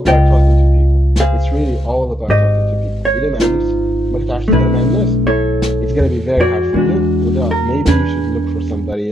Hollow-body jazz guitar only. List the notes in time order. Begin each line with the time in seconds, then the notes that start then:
0.07 F4 C5 D#5 G5
1.20 G#4 C5 F5
2.30 G4 C5 D#5
3.05 C#5
3.41 D#4 F4 C5
4.48 A3
4.52 D4 E4 B4
4.59 E4
5.27 E4 A4 C#5
6.40 F#4 G#4 D5
6.73 E3 G#3 D4
6.78 F#4
7.51 A#4
7.88 D4 G#4 B4